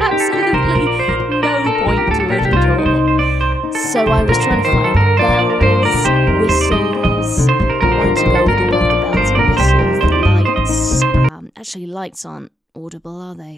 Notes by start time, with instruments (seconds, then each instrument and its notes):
Already playing: nylon-string guitar G2 C4 G4
0.00 clean electric guitar A#4
0.11 nylon-string guitar D#4, clean electric guitar G4
0.20 clean electric guitar A4
0.32 nylon-string guitar D3, clean electric guitar G4
0.43 clean electric guitar G4
0.53 upright bass C2, nylon-string guitar C3, clean electric guitar A#4 C5
0.64 upright bass C3
0.75 upright bass A#1, nylon-string guitar A#2 F4, clean electric guitar A#4
0.87 clean electric guitar D5
0.99 clean electric guitar C5
1.08 upright bass A#1, clean electric guitar A#4
1.20 nylon-string guitar F3
1.32 clean electric guitar C5
1.43 nylon-string guitar D4, clean electric guitar A#4 D5
1.64 nylon-string guitar A#2, clean electric guitar A4 A#4
1.75 clean electric guitar A#4
1.86 upright bass A#1, nylon-string guitar F4, clean electric guitar A#4
1.98 clean electric guitar G4
2.07 upright bass D2, nylon-string guitar A2, clean electric guitar A4
2.20 clean electric guitar A4
2.28 nylon-string guitar A#2, clean electric guitar G4 A#4
2.38 upright bass B1, clean electric guitar A4
2.45 clean electric guitar G4
2.51 upright bass C2, nylon-string guitar C3 G3 C4 D#4, clean electric guitar C5
2.57 clean electric guitar F4
2.64 clean electric guitar A#4
2.78 clean electric guitar D#4
2.85 upright bass C2, clean electric guitar C5
2.96 nylon-string guitar G3
3.08 clean electric guitar C5
3.19 nylon-string guitar C4, clean electric guitar D5
3.40 nylon-string guitar G2, clean electric guitar C5
3.52 muted clean electric guitar stroke
3.63 nylon-string guitar D#4
3.75 clean electric guitar A4
3.84 nylon-string guitar D3
3.96 clean electric guitar G4
4.06 upright bass C2, nylon-string guitar C3, clean electric guitar C5
4.17 upright bass C3
4.28 nylon-string guitar A#2 F3 F4, upright bass A#2, trombone D3, clean electric guitar A#4, muted nylon-string guitar stroke
4.32 clean electric guitar A#4
4.40 clean electric guitar C5
4.50 upright bass G2, nylon-string guitar F4, clean electric guitar A#4
4.64 trombone D#3, clean electric guitar C5
4.72 upright bass A#2, nylon-string guitar F3 A#4
4.84 clean electric guitar A4
4.94 upright bass G2, trombone D3, clean electric guitar A#4
5.06 clean electric guitar A#4
5.17 nylon-string guitar A#2 D4, trombone F3, clean electric guitar C5 D5
5.28 upright bass A#2
5.39 nylon-string guitar F4, clean electric guitar D5
5.50 clean electric guitar A#4
5.60 upright bass G2, nylon-string guitar F3 D4, trombone F3, clean electric guitar A#4 C5
5.83 trombone D3, nylon-string guitar F4, clean electric guitar A#4 D5
5.94 upright bass A#2
6.05 upright bass C2, nylon-string guitar C3 D#4, trombone C3, clean electric guitar G4 C5
6.16 clean electric guitar C5
6.27 upright bass F2, nylon-string guitar D#4, clean electric guitar A#4
6.49 upright bass D#2, nylon-string guitar G3 D#4, clean electric guitar C5
6.61 clean electric guitar D5
6.71 upright bass G2, clean electric guitar D#5
6.93 nylon-string guitar G2 C4, muted clean electric guitar stroke
7.04 upright bass A1, clean electric guitar D#5
7.18 nylon-string guitar D#4
7.37 upright bass C3, nylon-string guitar D3
7.49 clean electric guitar C5
7.60 upright bass A1, nylon-string guitar C3
7.70 clean electric guitar A#4
7.81 upright bass A#1, nylon-string guitar A#2 F3 D4 F4, trombone D3, clean electric guitar A#4
7.92 clean electric guitar C5
8.01 upright bass G1, nylon-string guitar F4, clean electric guitar A#4
8.16 trombone D#3, clean electric guitar C5
8.26 upright bass A#1, nylon-string guitar F3 A#4
8.35 clean electric guitar A4
8.46 upright bass G1, trombone D3, clean electric guitar A#4
8.57 clean electric guitar A#4
8.69 nylon-string guitar A#2 D4, trombone F3, clean electric guitar D5, muted clean electric guitar stroke
8.81 upright bass A#1
8.90 nylon-string guitar F4, clean electric guitar D5
9.02 muted clean electric guitar stroke
9.13 upright bass G1, clean electric guitar A#4 C5
9.17 trombone F3
9.35 nylon-string guitar A#2, trombone D3, clean electric guitar A#4 D5
9.48 upright bass A#2
9.57 upright bass C2, nylon-string guitar C3 G3, clean electric guitar G4 C5, muted nylon-string guitar stroke
9.61 trombone C3, nylon-string guitar D#4
9.68 clean electric guitar C5
9.79 upright bass F2, nylon-string guitar D#4, clean electric guitar A#4
10.01 upright bass D#2, nylon-string guitar G3 D#4, clean electric guitar C5
10.12 clean electric guitar D5
10.23 upright bass G2, clean electric guitar D#5
10.45 nylon-string guitar G2 C4, clean electric guitar C5
10.56 upright bass A1, clean electric guitar D#5
10.69 nylon-string guitar D#4
10.91 upright bass C3, nylon-string guitar G3 C4
11.02 clean electric guitar C5
11.14 upright bass C3, nylon-string guitar D#4
11.24 clean electric guitar A#4